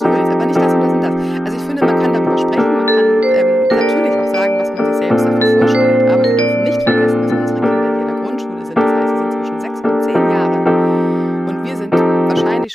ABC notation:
X:1
M:4/4
L:1/16
Q:"Swing 16ths" 1/4=95
K:Gm
V:1 name="Vibraphone"
z16 | z2 A2 c3 B d3 d2 z3 | z2 A2 c3 B d3 A z4 | z16 |
z16 |]
V:2 name="Grand piano"
[F,CEGA]3 [F,CEGA]6- [F,CEGA] z [F,CEGA]3 [F,CEGA]2 | [B,DGA]6 z [B,DGA]6 z [B,DGA]2 | [B,,CDFA]3 [B,,CDFA]6- [B,,CDFA] z [B,,CDFA]3 [B,,CDFA]2 | [B,DGA]6 z [B,DGA]6 z [B,DGA]2 |
[F,CEGA]3 [F,CEGA]6- [F,CEGA] z [F,CEGA]3 [F,CEGA]2 |]